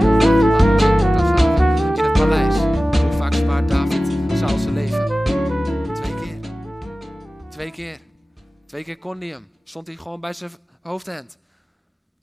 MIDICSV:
0, 0, Header, 1, 5, 480
1, 0, Start_track
1, 0, Tempo, 388601
1, 735, Time_signature, 4, 2, 24, 8
1, 13821, End_track
2, 0, Start_track
2, 0, Title_t, "Flugelhorn"
2, 0, Program_c, 0, 56
2, 45, Note_on_c, 0, 69, 78
2, 309, Note_on_c, 0, 71, 77
2, 328, Note_off_c, 0, 69, 0
2, 521, Note_on_c, 0, 69, 86
2, 540, Note_off_c, 0, 71, 0
2, 779, Note_on_c, 0, 70, 85
2, 798, Note_off_c, 0, 69, 0
2, 991, Note_off_c, 0, 70, 0
2, 999, Note_on_c, 0, 69, 84
2, 1262, Note_on_c, 0, 66, 73
2, 1280, Note_off_c, 0, 69, 0
2, 1477, Note_on_c, 0, 65, 86
2, 1496, Note_off_c, 0, 66, 0
2, 1736, Note_on_c, 0, 64, 73
2, 1755, Note_off_c, 0, 65, 0
2, 1951, Note_off_c, 0, 64, 0
2, 1958, Note_on_c, 0, 66, 78
2, 2217, Note_on_c, 0, 67, 70
2, 2236, Note_off_c, 0, 66, 0
2, 2433, Note_off_c, 0, 67, 0
2, 2440, Note_on_c, 0, 69, 84
2, 2700, Note_on_c, 0, 70, 77
2, 2718, Note_off_c, 0, 69, 0
2, 2925, Note_on_c, 0, 67, 90
2, 2943, Note_off_c, 0, 70, 0
2, 3198, Note_on_c, 0, 64, 71
2, 3216, Note_off_c, 0, 67, 0
2, 3405, Note_off_c, 0, 64, 0
2, 3412, Note_on_c, 0, 62, 69
2, 4066, Note_off_c, 0, 62, 0
2, 6076, Note_on_c, 0, 74, 78
2, 6273, Note_off_c, 0, 74, 0
2, 6291, Note_on_c, 0, 72, 78
2, 6552, Note_on_c, 0, 73, 86
2, 6571, Note_off_c, 0, 72, 0
2, 6766, Note_off_c, 0, 73, 0
2, 6788, Note_on_c, 0, 71, 80
2, 7044, Note_on_c, 0, 70, 72
2, 7062, Note_off_c, 0, 71, 0
2, 7252, Note_off_c, 0, 70, 0
2, 7261, Note_on_c, 0, 69, 85
2, 7527, Note_on_c, 0, 71, 90
2, 7545, Note_off_c, 0, 69, 0
2, 7733, Note_off_c, 0, 71, 0
2, 7743, Note_on_c, 0, 62, 45
2, 7941, Note_off_c, 0, 62, 0
2, 7994, Note_on_c, 0, 66, 72
2, 8216, Note_on_c, 0, 69, 83
2, 8234, Note_off_c, 0, 66, 0
2, 8470, Note_on_c, 0, 70, 87
2, 8488, Note_off_c, 0, 69, 0
2, 8683, Note_on_c, 0, 69, 83
2, 8702, Note_off_c, 0, 70, 0
2, 8962, Note_on_c, 0, 67, 67
2, 8981, Note_off_c, 0, 69, 0
2, 9173, Note_on_c, 0, 66, 80
2, 9192, Note_off_c, 0, 67, 0
2, 9396, Note_off_c, 0, 66, 0
2, 9429, Note_on_c, 0, 64, 78
2, 9557, Note_off_c, 0, 64, 0
2, 10862, Note_on_c, 0, 73, 68
2, 11064, Note_off_c, 0, 73, 0
2, 11088, Note_on_c, 0, 69, 82
2, 11296, Note_off_c, 0, 69, 0
2, 11350, Note_on_c, 0, 70, 70
2, 11478, Note_off_c, 0, 70, 0
2, 13821, End_track
3, 0, Start_track
3, 0, Title_t, "Nylon-string guitar"
3, 0, Program_c, 1, 24
3, 0, Note_on_c, 1, 45, 49
3, 0, Note_on_c, 1, 54, 47
3, 0, Note_on_c, 1, 61, 52
3, 0, Note_on_c, 1, 64, 57
3, 218, Note_off_c, 1, 54, 0
3, 221, Note_off_c, 1, 61, 0
3, 224, Note_off_c, 1, 64, 0
3, 269, Note_on_c, 1, 54, 53
3, 276, Note_on_c, 1, 61, 52
3, 281, Note_on_c, 1, 64, 63
3, 585, Note_off_c, 1, 54, 0
3, 588, Note_off_c, 1, 61, 0
3, 591, Note_off_c, 1, 64, 0
3, 714, Note_off_c, 1, 45, 0
3, 746, Note_on_c, 1, 43, 53
3, 748, Note_on_c, 1, 52, 51
3, 751, Note_on_c, 1, 58, 52
3, 757, Note_on_c, 1, 62, 56
3, 943, Note_off_c, 1, 52, 0
3, 945, Note_off_c, 1, 58, 0
3, 946, Note_off_c, 1, 62, 0
3, 988, Note_on_c, 1, 52, 59
3, 993, Note_on_c, 1, 58, 65
3, 996, Note_on_c, 1, 62, 70
3, 1664, Note_off_c, 1, 52, 0
3, 1666, Note_off_c, 1, 58, 0
3, 1668, Note_off_c, 1, 62, 0
3, 1678, Note_off_c, 1, 43, 0
3, 1708, Note_on_c, 1, 50, 48
3, 1713, Note_on_c, 1, 52, 53
3, 1719, Note_on_c, 1, 62, 57
3, 1721, Note_on_c, 1, 58, 47
3, 2349, Note_off_c, 1, 52, 0
3, 2351, Note_off_c, 1, 58, 0
3, 2354, Note_off_c, 1, 62, 0
3, 2640, Note_off_c, 1, 50, 0
3, 2658, Note_on_c, 1, 43, 53
3, 2660, Note_on_c, 1, 52, 55
3, 2666, Note_on_c, 1, 58, 46
3, 2670, Note_on_c, 1, 62, 56
3, 3100, Note_off_c, 1, 52, 0
3, 3102, Note_off_c, 1, 58, 0
3, 3106, Note_off_c, 1, 62, 0
3, 3137, Note_on_c, 1, 52, 49
3, 3142, Note_on_c, 1, 58, 50
3, 3148, Note_on_c, 1, 62, 58
3, 3446, Note_off_c, 1, 52, 0
3, 3449, Note_off_c, 1, 58, 0
3, 3452, Note_off_c, 1, 62, 0
3, 3595, Note_off_c, 1, 43, 0
3, 3623, Note_on_c, 1, 50, 50
3, 3628, Note_on_c, 1, 52, 42
3, 3630, Note_on_c, 1, 58, 54
3, 3636, Note_on_c, 1, 62, 52
3, 3931, Note_off_c, 1, 52, 0
3, 3933, Note_off_c, 1, 58, 0
3, 3936, Note_off_c, 1, 62, 0
3, 4104, Note_on_c, 1, 52, 52
3, 4113, Note_on_c, 1, 58, 57
3, 4114, Note_on_c, 1, 62, 59
3, 4558, Note_off_c, 1, 50, 0
3, 4563, Note_off_c, 1, 52, 0
3, 4565, Note_off_c, 1, 58, 0
3, 4567, Note_off_c, 1, 62, 0
3, 4589, Note_on_c, 1, 50, 48
3, 4593, Note_on_c, 1, 54, 53
3, 4596, Note_on_c, 1, 61, 54
3, 4601, Note_on_c, 1, 64, 56
3, 4786, Note_off_c, 1, 54, 0
3, 4789, Note_off_c, 1, 61, 0
3, 4791, Note_off_c, 1, 64, 0
3, 4826, Note_on_c, 1, 54, 60
3, 4834, Note_on_c, 1, 61, 58
3, 4840, Note_on_c, 1, 64, 61
3, 5264, Note_off_c, 1, 54, 0
3, 5268, Note_off_c, 1, 61, 0
3, 5271, Note_off_c, 1, 64, 0
3, 5307, Note_on_c, 1, 54, 58
3, 5312, Note_on_c, 1, 61, 58
3, 5319, Note_on_c, 1, 64, 68
3, 5505, Note_off_c, 1, 54, 0
3, 5508, Note_off_c, 1, 61, 0
3, 5509, Note_off_c, 1, 64, 0
3, 5521, Note_off_c, 1, 50, 0
3, 5545, Note_on_c, 1, 45, 48
3, 5549, Note_on_c, 1, 54, 47
3, 5552, Note_on_c, 1, 61, 46
3, 5560, Note_on_c, 1, 64, 49
3, 6189, Note_off_c, 1, 54, 0
3, 6192, Note_off_c, 1, 61, 0
3, 6194, Note_off_c, 1, 64, 0
3, 6479, Note_off_c, 1, 45, 0
3, 6512, Note_on_c, 1, 50, 51
3, 6518, Note_on_c, 1, 54, 54
3, 6523, Note_on_c, 1, 64, 55
3, 6524, Note_on_c, 1, 61, 53
3, 6949, Note_off_c, 1, 54, 0
3, 6951, Note_off_c, 1, 61, 0
3, 6953, Note_off_c, 1, 64, 0
3, 6998, Note_on_c, 1, 54, 51
3, 7007, Note_on_c, 1, 64, 58
3, 7008, Note_on_c, 1, 61, 46
3, 7299, Note_off_c, 1, 54, 0
3, 7301, Note_off_c, 1, 61, 0
3, 7302, Note_off_c, 1, 64, 0
3, 7443, Note_off_c, 1, 50, 0
3, 7468, Note_on_c, 1, 45, 48
3, 7475, Note_on_c, 1, 54, 47
3, 7476, Note_on_c, 1, 61, 53
3, 7482, Note_on_c, 1, 64, 50
3, 7775, Note_off_c, 1, 54, 0
3, 7777, Note_off_c, 1, 61, 0
3, 7780, Note_off_c, 1, 64, 0
3, 7949, Note_on_c, 1, 54, 59
3, 7956, Note_on_c, 1, 61, 55
3, 7958, Note_on_c, 1, 64, 56
3, 8268, Note_off_c, 1, 54, 0
3, 8268, Note_off_c, 1, 61, 0
3, 8271, Note_off_c, 1, 64, 0
3, 8400, Note_off_c, 1, 45, 0
3, 8429, Note_on_c, 1, 52, 44
3, 8430, Note_on_c, 1, 43, 52
3, 8435, Note_on_c, 1, 58, 47
3, 8441, Note_on_c, 1, 62, 54
3, 8565, Note_off_c, 1, 52, 0
3, 8569, Note_off_c, 1, 58, 0
3, 8570, Note_off_c, 1, 62, 0
3, 8670, Note_on_c, 1, 52, 62
3, 8675, Note_on_c, 1, 58, 58
3, 8678, Note_on_c, 1, 62, 65
3, 9346, Note_off_c, 1, 52, 0
3, 9348, Note_off_c, 1, 58, 0
3, 9350, Note_off_c, 1, 62, 0
3, 9361, Note_off_c, 1, 43, 0
3, 9385, Note_on_c, 1, 50, 47
3, 9390, Note_on_c, 1, 52, 48
3, 9396, Note_on_c, 1, 58, 48
3, 9396, Note_on_c, 1, 62, 57
3, 10304, Note_off_c, 1, 52, 0
3, 10305, Note_off_c, 1, 58, 0
3, 10308, Note_off_c, 1, 62, 0
3, 10318, Note_off_c, 1, 50, 0
3, 10345, Note_on_c, 1, 43, 46
3, 10349, Note_on_c, 1, 52, 54
3, 10356, Note_on_c, 1, 62, 53
3, 10358, Note_on_c, 1, 58, 47
3, 10783, Note_off_c, 1, 52, 0
3, 10786, Note_off_c, 1, 58, 0
3, 10788, Note_off_c, 1, 62, 0
3, 10818, Note_on_c, 1, 52, 54
3, 10824, Note_on_c, 1, 58, 53
3, 10827, Note_on_c, 1, 62, 58
3, 11259, Note_off_c, 1, 52, 0
3, 11260, Note_off_c, 1, 58, 0
3, 11263, Note_off_c, 1, 62, 0
3, 11278, Note_off_c, 1, 43, 0
3, 11298, Note_on_c, 1, 50, 48
3, 11305, Note_on_c, 1, 52, 47
3, 11306, Note_on_c, 1, 58, 45
3, 11314, Note_on_c, 1, 62, 51
3, 11741, Note_off_c, 1, 52, 0
3, 11743, Note_off_c, 1, 58, 0
3, 11746, Note_off_c, 1, 62, 0
3, 11778, Note_on_c, 1, 52, 49
3, 11784, Note_on_c, 1, 58, 55
3, 11791, Note_on_c, 1, 62, 56
3, 12233, Note_off_c, 1, 50, 0
3, 12237, Note_off_c, 1, 52, 0
3, 12240, Note_off_c, 1, 58, 0
3, 12244, Note_off_c, 1, 62, 0
3, 13821, End_track
4, 0, Start_track
4, 0, Title_t, "Upright bass"
4, 0, Program_c, 2, 32
4, 17, Note_on_c, 2, 33, 84
4, 687, Note_off_c, 2, 33, 0
4, 735, Note_on_c, 2, 31, 89
4, 1406, Note_off_c, 2, 31, 0
4, 1460, Note_on_c, 2, 38, 80
4, 1682, Note_off_c, 2, 38, 0
4, 1696, Note_on_c, 2, 38, 81
4, 1920, Note_off_c, 2, 38, 0
4, 1939, Note_on_c, 2, 38, 88
4, 2609, Note_off_c, 2, 38, 0
4, 2660, Note_on_c, 2, 31, 79
4, 3330, Note_off_c, 2, 31, 0
4, 3377, Note_on_c, 2, 38, 84
4, 3601, Note_off_c, 2, 38, 0
4, 3621, Note_on_c, 2, 38, 75
4, 3843, Note_off_c, 2, 38, 0
4, 3855, Note_on_c, 2, 38, 84
4, 4528, Note_off_c, 2, 38, 0
4, 4580, Note_on_c, 2, 38, 80
4, 5250, Note_off_c, 2, 38, 0
4, 5301, Note_on_c, 2, 33, 86
4, 5524, Note_off_c, 2, 33, 0
4, 5537, Note_on_c, 2, 33, 74
4, 5761, Note_off_c, 2, 33, 0
4, 5779, Note_on_c, 2, 33, 77
4, 6450, Note_off_c, 2, 33, 0
4, 6497, Note_on_c, 2, 38, 88
4, 7169, Note_off_c, 2, 38, 0
4, 7226, Note_on_c, 2, 33, 81
4, 7446, Note_off_c, 2, 33, 0
4, 7461, Note_on_c, 2, 33, 80
4, 7684, Note_off_c, 2, 33, 0
4, 7706, Note_on_c, 2, 33, 81
4, 8373, Note_off_c, 2, 33, 0
4, 8422, Note_on_c, 2, 31, 76
4, 9091, Note_off_c, 2, 31, 0
4, 9134, Note_on_c, 2, 38, 83
4, 9359, Note_off_c, 2, 38, 0
4, 9376, Note_on_c, 2, 38, 67
4, 9600, Note_off_c, 2, 38, 0
4, 9608, Note_on_c, 2, 38, 78
4, 10283, Note_off_c, 2, 38, 0
4, 10335, Note_on_c, 2, 31, 80
4, 11006, Note_off_c, 2, 31, 0
4, 11052, Note_on_c, 2, 38, 78
4, 11277, Note_off_c, 2, 38, 0
4, 11299, Note_on_c, 2, 38, 77
4, 11521, Note_off_c, 2, 38, 0
4, 11529, Note_on_c, 2, 38, 79
4, 12203, Note_off_c, 2, 38, 0
4, 13821, End_track
5, 0, Start_track
5, 0, Title_t, "Drums"
5, 9, Note_on_c, 9, 42, 25
5, 132, Note_off_c, 9, 42, 0
5, 251, Note_on_c, 9, 37, 58
5, 251, Note_on_c, 9, 42, 42
5, 374, Note_off_c, 9, 37, 0
5, 374, Note_off_c, 9, 42, 0
5, 492, Note_on_c, 9, 42, 27
5, 616, Note_off_c, 9, 42, 0
5, 732, Note_on_c, 9, 42, 39
5, 734, Note_on_c, 9, 36, 54
5, 856, Note_off_c, 9, 42, 0
5, 858, Note_off_c, 9, 36, 0
5, 970, Note_on_c, 9, 37, 55
5, 970, Note_on_c, 9, 42, 26
5, 1094, Note_off_c, 9, 37, 0
5, 1094, Note_off_c, 9, 42, 0
5, 1217, Note_on_c, 9, 42, 43
5, 1341, Note_off_c, 9, 42, 0
5, 1461, Note_on_c, 9, 42, 27
5, 1584, Note_off_c, 9, 42, 0
5, 1698, Note_on_c, 9, 36, 55
5, 1702, Note_on_c, 9, 37, 56
5, 1702, Note_on_c, 9, 42, 44
5, 1821, Note_off_c, 9, 36, 0
5, 1826, Note_off_c, 9, 37, 0
5, 1826, Note_off_c, 9, 42, 0
5, 1941, Note_on_c, 9, 42, 23
5, 2065, Note_off_c, 9, 42, 0
5, 2181, Note_on_c, 9, 42, 42
5, 2304, Note_off_c, 9, 42, 0
5, 2418, Note_on_c, 9, 42, 27
5, 2541, Note_off_c, 9, 42, 0
5, 2659, Note_on_c, 9, 36, 59
5, 2664, Note_on_c, 9, 37, 55
5, 2664, Note_on_c, 9, 42, 40
5, 2782, Note_off_c, 9, 36, 0
5, 2787, Note_off_c, 9, 37, 0
5, 2787, Note_off_c, 9, 42, 0
5, 2901, Note_on_c, 9, 42, 27
5, 3025, Note_off_c, 9, 42, 0
5, 3145, Note_on_c, 9, 42, 42
5, 3268, Note_off_c, 9, 42, 0
5, 3390, Note_on_c, 9, 42, 28
5, 3513, Note_off_c, 9, 42, 0
5, 3620, Note_on_c, 9, 36, 62
5, 3623, Note_on_c, 9, 37, 60
5, 3623, Note_on_c, 9, 42, 40
5, 3743, Note_off_c, 9, 36, 0
5, 3746, Note_off_c, 9, 37, 0
5, 3746, Note_off_c, 9, 42, 0
5, 3863, Note_on_c, 9, 42, 24
5, 3987, Note_off_c, 9, 42, 0
5, 4100, Note_on_c, 9, 37, 62
5, 4100, Note_on_c, 9, 42, 38
5, 4224, Note_off_c, 9, 37, 0
5, 4224, Note_off_c, 9, 42, 0
5, 4348, Note_on_c, 9, 42, 23
5, 4471, Note_off_c, 9, 42, 0
5, 4579, Note_on_c, 9, 36, 52
5, 4582, Note_on_c, 9, 42, 41
5, 4702, Note_off_c, 9, 36, 0
5, 4705, Note_off_c, 9, 42, 0
5, 4824, Note_on_c, 9, 37, 52
5, 4824, Note_on_c, 9, 42, 24
5, 4947, Note_off_c, 9, 37, 0
5, 4947, Note_off_c, 9, 42, 0
5, 5062, Note_on_c, 9, 42, 44
5, 5185, Note_off_c, 9, 42, 0
5, 5300, Note_on_c, 9, 42, 28
5, 5423, Note_off_c, 9, 42, 0
5, 5532, Note_on_c, 9, 37, 58
5, 5532, Note_on_c, 9, 42, 45
5, 5536, Note_on_c, 9, 36, 51
5, 5656, Note_off_c, 9, 37, 0
5, 5656, Note_off_c, 9, 42, 0
5, 5659, Note_off_c, 9, 36, 0
5, 5780, Note_on_c, 9, 42, 23
5, 5904, Note_off_c, 9, 42, 0
5, 6015, Note_on_c, 9, 42, 42
5, 6138, Note_off_c, 9, 42, 0
5, 6258, Note_on_c, 9, 42, 27
5, 6382, Note_off_c, 9, 42, 0
5, 6498, Note_on_c, 9, 37, 58
5, 6498, Note_on_c, 9, 42, 44
5, 6499, Note_on_c, 9, 36, 57
5, 6621, Note_off_c, 9, 37, 0
5, 6621, Note_off_c, 9, 42, 0
5, 6622, Note_off_c, 9, 36, 0
5, 6736, Note_on_c, 9, 42, 26
5, 6860, Note_off_c, 9, 42, 0
5, 6979, Note_on_c, 9, 42, 42
5, 7103, Note_off_c, 9, 42, 0
5, 7219, Note_on_c, 9, 42, 26
5, 7342, Note_off_c, 9, 42, 0
5, 7461, Note_on_c, 9, 36, 52
5, 7462, Note_on_c, 9, 37, 58
5, 7462, Note_on_c, 9, 42, 37
5, 7585, Note_off_c, 9, 36, 0
5, 7585, Note_off_c, 9, 37, 0
5, 7585, Note_off_c, 9, 42, 0
5, 7702, Note_on_c, 9, 42, 22
5, 7826, Note_off_c, 9, 42, 0
5, 7943, Note_on_c, 9, 37, 52
5, 7943, Note_on_c, 9, 42, 38
5, 8066, Note_off_c, 9, 37, 0
5, 8066, Note_off_c, 9, 42, 0
5, 8184, Note_on_c, 9, 42, 23
5, 8307, Note_off_c, 9, 42, 0
5, 8421, Note_on_c, 9, 36, 60
5, 8422, Note_on_c, 9, 42, 39
5, 8544, Note_off_c, 9, 36, 0
5, 8546, Note_off_c, 9, 42, 0
5, 8659, Note_on_c, 9, 37, 56
5, 8659, Note_on_c, 9, 42, 24
5, 8782, Note_off_c, 9, 37, 0
5, 8782, Note_off_c, 9, 42, 0
5, 8895, Note_on_c, 9, 42, 42
5, 9019, Note_off_c, 9, 42, 0
5, 9138, Note_on_c, 9, 42, 27
5, 9262, Note_off_c, 9, 42, 0
5, 9374, Note_on_c, 9, 37, 54
5, 9374, Note_on_c, 9, 42, 41
5, 9377, Note_on_c, 9, 36, 58
5, 9497, Note_off_c, 9, 37, 0
5, 9497, Note_off_c, 9, 42, 0
5, 9501, Note_off_c, 9, 36, 0
5, 9614, Note_on_c, 9, 42, 22
5, 9738, Note_off_c, 9, 42, 0
5, 9853, Note_on_c, 9, 42, 41
5, 9977, Note_off_c, 9, 42, 0
5, 10093, Note_on_c, 9, 42, 27
5, 10217, Note_off_c, 9, 42, 0
5, 10335, Note_on_c, 9, 36, 54
5, 10335, Note_on_c, 9, 37, 58
5, 10335, Note_on_c, 9, 42, 38
5, 10458, Note_off_c, 9, 37, 0
5, 10458, Note_off_c, 9, 42, 0
5, 10459, Note_off_c, 9, 36, 0
5, 10577, Note_on_c, 9, 42, 26
5, 10701, Note_off_c, 9, 42, 0
5, 10816, Note_on_c, 9, 42, 44
5, 10940, Note_off_c, 9, 42, 0
5, 11058, Note_on_c, 9, 42, 27
5, 11181, Note_off_c, 9, 42, 0
5, 11296, Note_on_c, 9, 36, 53
5, 11298, Note_on_c, 9, 37, 55
5, 11298, Note_on_c, 9, 42, 40
5, 11419, Note_off_c, 9, 36, 0
5, 11421, Note_off_c, 9, 37, 0
5, 11421, Note_off_c, 9, 42, 0
5, 11537, Note_on_c, 9, 42, 22
5, 11661, Note_off_c, 9, 42, 0
5, 11768, Note_on_c, 9, 37, 56
5, 11768, Note_on_c, 9, 42, 41
5, 11892, Note_off_c, 9, 37, 0
5, 11892, Note_off_c, 9, 42, 0
5, 12012, Note_on_c, 9, 42, 23
5, 12135, Note_off_c, 9, 42, 0
5, 13821, End_track
0, 0, End_of_file